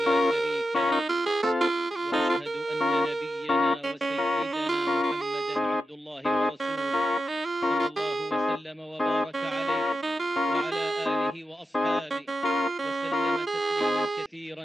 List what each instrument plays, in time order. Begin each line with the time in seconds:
Already playing: alto saxophone A#4
0.06 transistor combo organ C#4 F4 A#4
0.74 transistor combo organ C#4 F4 A#4, alto saxophone C#4
0.92 alto saxophone D#4
1.09 alto saxophone F4
1.26 alto saxophone G#4
1.43 transistor combo organ C4 F4 A4, alto saxophone A4
1.61 alto saxophone F4
1.91 alto saxophone G#4
1.95 alto saxophone F4
2.12 transistor combo organ C4 F4 A4, alto saxophone D#4
2.30 alto saxophone F4
2.46 alto saxophone A#4
2.80 transistor combo organ C#4 F4 A#4
3.49 transistor combo organ C#4 F4 A#4
3.84 alto saxophone C#4
4.01 alto saxophone C#4
4.18 transistor combo organ C#4 F4 A#4
4.53 alto saxophone D#4
4.69 alto saxophone F4
4.87 transistor combo organ C#4 F4 A#4
5.04 alto saxophone F4
5.21 alto saxophone G#4
5.55 transistor combo organ C4 D#4 G#4
6.25 transistor combo organ C4 D#4 G#4
6.60 alto saxophone C#4
6.77 alto saxophone C#4
6.93 transistor combo organ C#4 F4 A#4
7.28 alto saxophone D#4
7.45 alto saxophone F4
7.62 transistor combo organ C#4 F4 A#4
7.79 alto saxophone F4
7.96 alto saxophone G#4
8.31 transistor combo organ C4 D#4 G#4
8.99 transistor combo organ C4 D#4 G#4
9.34 alto saxophone C#4
9.51 alto saxophone C#4
9.68 transistor combo organ C#4 F4 A#4
10.03 alto saxophone D#4
10.19 alto saxophone F4
10.36 transistor combo organ C#4 F4 A#4
10.54 alto saxophone F4
10.72 alto saxophone G#4
11.05 transistor combo organ C4 D#4 G#4
11.74 transistor combo organ C4 D#4 G#4
12.10 alto saxophone C#4
12.28 alto saxophone C#4
12.43 transistor combo organ C#4 F4 A#4, alto saxophone F4
12.79 alto saxophone C#4
13.11 transistor combo organ C#4 F4 A#4, alto saxophone F4
13.47 alto saxophone G#4
13.80 transistor combo organ C4 D#4 G#4